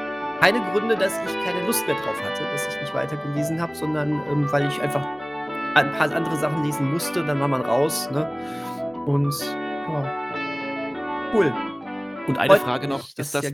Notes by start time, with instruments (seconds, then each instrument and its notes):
Already playing: fingered electric bass D2, steel-string acoustic guitar D3 A3, horn section A3 D4, transistor combo organ D5 F#5 A5
0.05 steel-string acoustic guitar F#4, clean electric guitar D5
0.20 fingered electric bass A1, clean electric guitar A5
0.35 horn section D4 F#4, clean electric guitar D5
0.51 clean electric guitar A5
0.66 steel-string acoustic guitar B2, clean electric guitar D5
0.81 clean electric guitar D5
0.95 fingered electric bass A1, steel-string acoustic guitar A2, horn section E4 A4, clean electric guitar C#5, transistor combo organ C#5 E5
1.11 clean electric guitar E5
1.25 fingered electric bass A2, steel-string acoustic guitar E4, horn section G4 B4
1.56 steel-string acoustic guitar A3, clean electric guitar C#5
1.72 clean electric guitar A5
1.86 fingered electric bass D2, steel-string acoustic guitar E3 B3, horn section A4 C#5, clean electric guitar A5
2.00 steel-string acoustic guitar C#4, clean electric guitar C#6
2.15 fingered electric bass G1, steel-string acoustic guitar G2, horn section B4 D5, transistor combo organ D5 G5 B5, muted clean electric guitar stroke
2.30 clean electric guitar G5
2.45 clean electric guitar G5
2.49 steel-string acoustic guitar G4
2.61 fingered electric bass D2, clean electric guitar B5
2.76 steel-string acoustic guitar B3, clean electric guitar D5
2.91 clean electric guitar B5
3.06 steel-string acoustic guitar D3 D4, clean electric guitar D5
3.21 clean electric guitar D5
3.36 fingered electric bass E1, steel-string acoustic guitar E2, clean electric guitar E5, transistor combo organ E5
3.52 clean electric guitar G5
3.66 fingered electric bass E2, steel-string acoustic guitar G4
3.82 clean electric guitar B5
3.97 steel-string acoustic guitar G3
4.12 clean electric guitar B5
4.26 fingered electric bass E1, steel-string acoustic guitar E3 B3, clean electric guitar B5
4.42 clean electric guitar D6
4.56 fingered electric bass D2, trombone A2, steel-string acoustic guitar A3 D4, horn section D4 F#4, clean electric guitar D5
4.72 clean electric guitar F#5
4.87 steel-string acoustic guitar D4, clean electric guitar D5
5.02 fingered electric bass D2, clean electric guitar A5
5.17 trombone D3, steel-string acoustic guitar A3, horn section F#4 A4, clean electric guitar D5
5.33 clean electric guitar A5
5.47 fingered electric bass D2, trombone C#3, horn section E4 A4, steel-string acoustic guitar F#4, clean electric guitar D5
5.63 clean electric guitar D5
5.77 fingered electric bass A1, steel-string acoustic guitar A2 A3, clean electric guitar C#5
5.93 clean electric guitar E5
6.09 fingered electric bass E2, trombone A2, horn section D4 F#4, steel-string acoustic guitar E4
6.23 clean electric guitar A5
6.38 steel-string acoustic guitar E3, clean electric guitar C#5
6.53 fingered electric bass A2, clean electric guitar A5
6.68 trombone G2, horn section C#4 E4, steel-string acoustic guitar C#4, clean electric guitar A5
6.84 fingered electric bass A1, clean electric guitar C#6
6.98 fingered electric bass G1, steel-string acoustic guitar G2 B3, trombone G2, horn section B3 D4, clean electric guitar D5
7.13 clean electric guitar G5
7.27 horn section C#4, clean electric guitar D5
7.32 trombone G2, horn section E4
7.43 fingered electric bass G1, clean electric guitar B5
7.57 steel-string acoustic guitar D3, horn section D4 F#4, clean electric guitar D5
7.61 trombone B2
7.72 clean electric guitar B5
7.87 fingered electric bass G1, steel-string acoustic guitar D4, clean electric guitar D5
8.01 horn section B3, clean electric guitar D5
8.06 trombone G2, horn section E4
8.16 fingered electric bass E1, clean electric guitar E5
8.20 steel-string acoustic guitar E2 G3
8.31 clean electric guitar G5
8.49 fingered electric bass B1, steel-string acoustic guitar B3
8.64 clean electric guitar B5
8.77 steel-string acoustic guitar E3, clean electric guitar E5
8.94 fingered electric bass E2, clean electric guitar B5
9.09 steel-string acoustic guitar B3, clean electric guitar B5
9.24 fingered electric bass E1, clean electric guitar D6
9.39 fingered electric bass D2, trombone A2, steel-string acoustic guitar D3 D4, horn section D4 F#4, clean electric guitar D5
9.55 clean electric guitar F#5
9.70 steel-string acoustic guitar D4, clean electric guitar D5
9.85 fingered electric bass D2, clean electric guitar A5
10.00 trombone D3, horn section F#4 A4, clean electric guitar D5
10.15 clean electric guitar A5
10.29 fingered electric bass A#1, horn section E4 A4, clean electric guitar D5
10.34 trombone C#3
10.46 clean electric guitar D5
10.60 fingered electric bass A1, steel-string acoustic guitar A2 A3, clean electric guitar C#5
10.76 clean electric guitar E5
10.90 fingered electric bass E2, trombone A2, horn section D4, steel-string acoustic guitar E4
10.94 horn section F#4
11.07 clean electric guitar A5
11.22 steel-string acoustic guitar E3, clean electric guitar C#5
11.36 fingered electric bass A2, clean electric guitar A5
11.51 trombone G2, horn section C#4 E4, steel-string acoustic guitar C#4, clean electric guitar A5
11.66 fingered electric bass A1, clean electric guitar C#6
11.81 fingered electric bass G1, steel-string acoustic guitar G2 B3, horn section B3 D4, clean electric guitar G5
11.85 trombone G2
11.96 clean electric guitar G5
12.11 horn section C#4, clean electric guitar D5
12.16 trombone G2, horn section E4
12.27 fingered electric bass G1, clean electric guitar B5
12.42 steel-string acoustic guitar D3, horn section D4, clean electric guitar D5
12.47 trombone B2, horn section F#4
12.58 clean electric guitar B5
12.72 fingered electric bass F#1, steel-string acoustic guitar D4, clean electric guitar D5
12.87 horn section B3, clean electric guitar D5
12.92 trombone G2, horn section E4